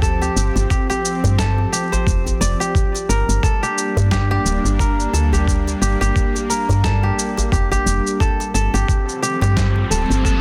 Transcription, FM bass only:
0, 0, Header, 1, 2, 480
1, 0, Start_track
1, 0, Key_signature, -2, "minor"
1, 0, Tempo, 681818
1, 15, Time_signature, 4, 2, 24, 8
1, 7324, End_track
2, 0, Start_track
2, 0, Title_t, "FM bass"
2, 0, Program_c, 0, 39
2, 0, Note_on_c, 0, 38, 80
2, 208, Note_off_c, 0, 38, 0
2, 254, Note_on_c, 0, 31, 95
2, 353, Note_off_c, 0, 31, 0
2, 391, Note_on_c, 0, 31, 98
2, 465, Note_off_c, 0, 31, 0
2, 871, Note_on_c, 0, 43, 94
2, 1167, Note_off_c, 0, 43, 0
2, 1454, Note_on_c, 0, 29, 85
2, 1636, Note_off_c, 0, 29, 0
2, 1694, Note_on_c, 0, 29, 96
2, 1793, Note_off_c, 0, 29, 0
2, 2175, Note_on_c, 0, 31, 92
2, 2273, Note_off_c, 0, 31, 0
2, 2312, Note_on_c, 0, 31, 92
2, 2386, Note_off_c, 0, 31, 0
2, 2792, Note_on_c, 0, 43, 91
2, 3088, Note_off_c, 0, 43, 0
2, 3133, Note_on_c, 0, 26, 78
2, 3232, Note_off_c, 0, 26, 0
2, 3271, Note_on_c, 0, 31, 100
2, 3567, Note_off_c, 0, 31, 0
2, 3614, Note_on_c, 0, 38, 83
2, 4048, Note_off_c, 0, 38, 0
2, 4093, Note_on_c, 0, 31, 96
2, 4192, Note_off_c, 0, 31, 0
2, 4231, Note_on_c, 0, 31, 96
2, 4305, Note_off_c, 0, 31, 0
2, 4710, Note_on_c, 0, 43, 91
2, 5007, Note_off_c, 0, 43, 0
2, 5295, Note_on_c, 0, 29, 87
2, 5477, Note_off_c, 0, 29, 0
2, 5533, Note_on_c, 0, 29, 96
2, 5632, Note_off_c, 0, 29, 0
2, 6014, Note_on_c, 0, 31, 90
2, 6113, Note_off_c, 0, 31, 0
2, 6151, Note_on_c, 0, 31, 93
2, 6225, Note_off_c, 0, 31, 0
2, 6629, Note_on_c, 0, 43, 91
2, 6927, Note_off_c, 0, 43, 0
2, 6973, Note_on_c, 0, 26, 79
2, 7072, Note_off_c, 0, 26, 0
2, 7110, Note_on_c, 0, 31, 97
2, 7324, Note_off_c, 0, 31, 0
2, 7324, End_track
0, 0, End_of_file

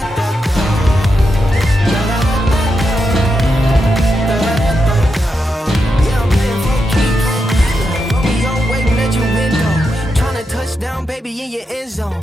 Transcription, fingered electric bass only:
0, 0, Header, 1, 2, 480
1, 0, Start_track
1, 0, Key_signature, 0, "minor"
1, 0, Tempo, 641711
1, 893, Time_signature, 4, 2, 24, 8
1, 8049, End_track
2, 0, Start_track
2, 0, Title_t, "Fingered electric bass"
2, 0, Program_c, 0, 33
2, 415, Note_on_c, 0, 33, 95
2, 637, Note_off_c, 0, 33, 0
2, 654, Note_on_c, 0, 31, 83
2, 1343, Note_off_c, 0, 31, 0
2, 1368, Note_on_c, 0, 33, 82
2, 2300, Note_off_c, 0, 33, 0
2, 2319, Note_on_c, 0, 33, 82
2, 2548, Note_off_c, 0, 33, 0
2, 2572, Note_on_c, 0, 36, 88
2, 2795, Note_off_c, 0, 36, 0
2, 2808, Note_on_c, 0, 33, 84
2, 3260, Note_off_c, 0, 33, 0
2, 3292, Note_on_c, 0, 39, 85
2, 3515, Note_off_c, 0, 39, 0
2, 3536, Note_on_c, 0, 33, 80
2, 3757, Note_off_c, 0, 33, 0
2, 4241, Note_on_c, 0, 33, 91
2, 4469, Note_off_c, 0, 33, 0
2, 4481, Note_on_c, 0, 31, 89
2, 4709, Note_off_c, 0, 31, 0
2, 4723, Note_on_c, 0, 43, 82
2, 4950, Note_off_c, 0, 43, 0
2, 4962, Note_on_c, 0, 33, 87
2, 5190, Note_off_c, 0, 33, 0
2, 5200, Note_on_c, 0, 45, 90
2, 5656, Note_off_c, 0, 45, 0
2, 5678, Note_on_c, 0, 40, 85
2, 6135, Note_off_c, 0, 40, 0
2, 6162, Note_on_c, 0, 33, 90
2, 6617, Note_off_c, 0, 33, 0
2, 6638, Note_on_c, 0, 33, 81
2, 7096, Note_off_c, 0, 33, 0
2, 7130, Note_on_c, 0, 39, 89
2, 7355, Note_off_c, 0, 39, 0
2, 7375, Note_on_c, 0, 33, 74
2, 7598, Note_off_c, 0, 33, 0
2, 8049, End_track
0, 0, End_of_file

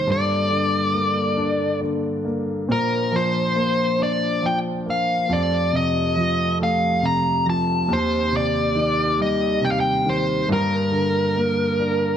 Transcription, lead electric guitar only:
0, 0, Header, 1, 2, 480
1, 0, Start_track
1, 0, Key_signature, -2, "major"
1, 0, Tempo, 870827
1, 45, Time_signature, 6, 3, 24, 8
1, 2926, Tempo, 863309
1, 6740, End_track
2, 0, Start_track
2, 0, Title_t, "Lead electric guitar"
2, 0, Program_c, 0, 29
2, 0, Note_on_c, 0, 72, 68
2, 62, Note_off_c, 0, 72, 0
2, 64, Note_on_c, 0, 74, 63
2, 992, Note_off_c, 0, 74, 0
2, 1498, Note_on_c, 0, 70, 57
2, 1740, Note_off_c, 0, 70, 0
2, 1741, Note_on_c, 0, 72, 55
2, 2220, Note_off_c, 0, 72, 0
2, 2222, Note_on_c, 0, 74, 63
2, 2458, Note_on_c, 0, 79, 65
2, 2462, Note_off_c, 0, 74, 0
2, 2522, Note_off_c, 0, 79, 0
2, 2703, Note_on_c, 0, 77, 67
2, 2937, Note_on_c, 0, 74, 72
2, 2941, Note_off_c, 0, 77, 0
2, 3177, Note_off_c, 0, 74, 0
2, 3179, Note_on_c, 0, 75, 69
2, 3629, Note_off_c, 0, 75, 0
2, 3662, Note_on_c, 0, 77, 72
2, 3898, Note_on_c, 0, 82, 75
2, 3900, Note_off_c, 0, 77, 0
2, 4114, Note_off_c, 0, 82, 0
2, 4143, Note_on_c, 0, 81, 71
2, 4380, Note_off_c, 0, 81, 0
2, 4384, Note_on_c, 0, 72, 79
2, 4620, Note_off_c, 0, 72, 0
2, 4626, Note_on_c, 0, 74, 73
2, 5099, Note_off_c, 0, 74, 0
2, 5101, Note_on_c, 0, 75, 73
2, 5338, Note_on_c, 0, 79, 66
2, 5339, Note_off_c, 0, 75, 0
2, 5370, Note_off_c, 0, 79, 0
2, 5375, Note_on_c, 0, 77, 57
2, 5407, Note_off_c, 0, 77, 0
2, 5425, Note_on_c, 0, 79, 68
2, 5580, Note_off_c, 0, 79, 0
2, 5586, Note_on_c, 0, 72, 60
2, 5799, Note_off_c, 0, 72, 0
2, 5829, Note_on_c, 0, 70, 65
2, 6740, Note_off_c, 0, 70, 0
2, 6740, End_track
0, 0, End_of_file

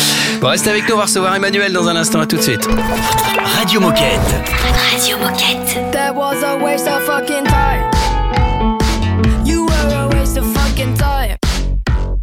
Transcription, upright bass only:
0, 0, Header, 1, 2, 480
1, 0, Start_track
1, 0, Tempo, 599401
1, 1425, Time_signature, 4, 2, 24, 8
1, 1897, Tempo, 566038
1, 7177, Tempo, 593472
1, 8137, Tempo, 630252
1, 8856, End_track
2, 0, Start_track
2, 0, Title_t, "Upright bass"
2, 0, Program_c, 0, 32
2, 0, Note_on_c, 0, 38, 79
2, 286, Note_off_c, 0, 38, 0
2, 453, Note_on_c, 0, 33, 91
2, 611, Note_off_c, 0, 33, 0
2, 698, Note_on_c, 0, 28, 69
2, 918, Note_off_c, 0, 28, 0
2, 944, Note_on_c, 0, 29, 64
2, 1162, Note_off_c, 0, 29, 0
2, 1180, Note_on_c, 0, 32, 70
2, 1398, Note_off_c, 0, 32, 0
2, 1422, Note_on_c, 0, 33, 74
2, 1577, Note_off_c, 0, 33, 0
2, 1900, Note_on_c, 0, 33, 79
2, 2216, Note_off_c, 0, 33, 0
2, 2386, Note_on_c, 0, 40, 93
2, 3346, Note_on_c, 0, 35, 87
2, 3359, Note_off_c, 0, 40, 0
2, 3498, Note_off_c, 0, 35, 0
2, 3819, Note_on_c, 0, 35, 82
2, 4127, Note_off_c, 0, 35, 0
2, 4298, Note_on_c, 0, 42, 103
2, 5243, Note_off_c, 0, 42, 0
2, 5243, Note_on_c, 0, 40, 105
2, 5397, Note_off_c, 0, 40, 0
2, 5722, Note_on_c, 0, 40, 91
2, 6035, Note_off_c, 0, 40, 0
2, 6210, Note_on_c, 0, 35, 109
2, 7184, Note_off_c, 0, 35, 0
2, 7184, Note_on_c, 0, 33, 91
2, 7336, Note_off_c, 0, 33, 0
2, 7655, Note_on_c, 0, 33, 82
2, 7970, Note_off_c, 0, 33, 0
2, 8142, Note_on_c, 0, 40, 84
2, 8762, Note_off_c, 0, 40, 0
2, 8856, End_track
0, 0, End_of_file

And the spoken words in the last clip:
bon, restez avec nous, on va recevoir Emmanuel dans un instant. À tout de suite. Radio Moquette. Radio Moquette. That was a waste of fucking time. You were a waste of fucking time.